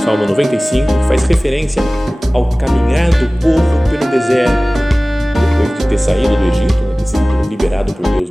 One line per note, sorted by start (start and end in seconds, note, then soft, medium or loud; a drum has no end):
0.00 0.31 D4 medium
0.00 0.24 D#4 medium
0.00 0.25 G#4 medium
0.00 0.25 C5 medium
0.27 0.32 G#2 medium
0.27 0.32 D#3 medium
0.27 1.18 D#4 medium
0.27 closed hi-hat soft
0.44 closed hi-hat medium
0.44 high bongo medium
0.72 0.88 G#1 medium
0.72 0.77 G#2 medium
0.72 0.77 D#3 medium
0.72 closed hi-hat medium
0.87 1.35 C2 medium
0.87 0.97 G#3 medium
0.87 0.97 C4 medium
0.87 1.14 D#4 medium
0.87 0.97 D#4 medium
0.87 1.14 G#4 medium
0.87 1.14 C5 medium
0.87 closed hi-hat medium
1.17 1.22 G#2 medium
1.17 1.22 D#3 medium
1.17 cross-stick medium
1.17 closed hi-hat medium
1.17 high bongo medium
1.33 1.75 F1 medium
1.33 kick loud
1.33 cross-stick loud
1.33 closed hi-hat medium
1.62 1.67 G#2 medium
1.62 1.67 D#3 soft
1.62 closed hi-hat soft
1.77 2.05 F1 medium
1.77 1.87 G#3 medium
1.77 1.87 C4 medium
1.77 2.04 D#4 loud
1.77 1.87 D#4 medium
1.77 2.04 G#4 medium
1.77 2.04 C5 loud
1.77 open hi-hat medium
1.77 low bongo medium
2.07 2.12 G#2 medium
2.07 2.12 D#3 medium
2.07 closed hi-hat soft
2.07 high bongo medium
2.22 2.65 A#1 loud
2.22 closed hi-hat loud
2.22 high bongo medium
2.51 2.56 A#2 medium
2.51 closed hi-hat soft
2.66 3.14 C2 medium
2.66 2.76 F3 medium
2.66 2.76 A#3 medium
2.66 2.76 D4 medium
2.66 2.93 D4 medium
2.66 2.93 F4 medium
2.66 2.94 A#4 medium
2.66 closed hi-hat medium
2.95 3.00 A#2 soft
2.95 closed hi-hat medium
3.12 3.54 A#1 medium
3.12 3.26 D4 medium
3.12 kick loud
3.12 cross-stick loud
3.12 closed hi-hat loud
3.41 3.46 A#2 medium
3.41 3.88 C4 medium
3.41 closed hi-hat medium
3.56 3.84 D2 loud
3.56 3.65 F3 medium
3.56 3.65 A#3 medium
3.56 3.82 D4 medium
3.56 3.65 D4 medium
3.56 3.83 F4 medium
3.56 3.83 A#4 medium
3.56 closed hi-hat medium
3.56 high bongo soft
3.85 3.90 A#2 medium
3.85 4.04 D4 medium
3.85 kick medium
3.85 closed hi-hat soft
4.01 4.77 F4 loud
4.01 closed hi-hat medium
4.01 high bongo medium
4.30 4.35 A#2 medium
4.30 closed hi-hat medium
4.45 4.89 G1 medium
4.45 4.55 F3 medium
4.45 4.55 A#3 medium
4.45 4.72 D4 medium
4.45 4.55 D4 medium
4.45 4.72 F4 medium
4.45 4.72 A#4 loud
4.45 closed hi-hat medium
4.75 4.80 A#2 medium
4.75 5.34 D4 loud
4.75 closed hi-hat medium
4.75 high bongo medium
4.91 5.33 G#1 medium
4.91 kick loud
4.91 cross-stick loud
4.91 closed hi-hat medium
5.19 5.24 A#2 medium
5.19 closed hi-hat soft
5.34 5.63 D#2 medium
5.34 5.44 F3 medium
5.34 5.44 A#3 medium
5.34 5.61 D4 loud
5.34 5.77 D4 medium
5.34 5.44 D4 medium
5.34 5.61 F4 medium
5.34 5.62 A#4 loud
5.34 open hi-hat medium
5.34 low bongo medium
5.64 5.69 A#2 medium
5.64 closed hi-hat medium
5.64 high bongo medium
5.80 6.23 G#1 medium
5.80 7.55 C4 loud
5.80 closed hi-hat loud
5.80 high bongo medium
6.08 6.14 G#2 medium
6.08 6.14 D#3 medium
6.08 closed hi-hat medium
6.24 6.68 A#1 medium
6.24 6.33 G#3 medium
6.24 6.34 C4 medium
6.24 6.34 D#4 medium
6.24 6.51 D#4 medium
6.24 6.51 G#4 medium
6.24 6.51 C5 loud
6.24 closed hi-hat medium
6.53 6.58 G#2 soft
6.53 6.58 D#3 medium
6.53 closed hi-hat medium
6.69 7.12 G#1 medium
6.69 kick loud
6.69 cross-stick loud
6.69 closed hi-hat medium
6.97 7.03 G#2 medium
6.97 7.03 D#3 medium
6.97 closed hi-hat soft
7.13 7.42 C2 medium
7.13 7.23 G#3 medium
7.13 7.23 C4 medium
7.13 7.23 D#4 medium
7.13 7.40 D#4 medium
7.13 7.41 G#4 medium
7.13 7.41 C5 medium
7.13 closed hi-hat medium
7.13 high bongo soft
7.42 7.48 G#2 medium
7.42 7.48 D#3 medium
7.42 closed hi-hat soft
7.60 7.87 F1 medium
7.60 closed hi-hat medium
7.60 high bongo medium
7.87 7.93 G#2 medium
7.87 7.93 D#3 medium
7.87 closed hi-hat medium
8.03 8.20 G1 medium
8.03 8.13 G#3 medium
8.03 8.13 C4 medium
8.03 8.13 D#4 medium
8.03 8.20 D#4 medium
8.03 8.20 G#4 medium
8.03 8.20 C5 loud
8.03 closed hi-hat medium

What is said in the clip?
Salmo 95, que faz referência ao caminhar do povo pelo deserto, depois de ter saído do Egito, né, ter sido liberado por Deus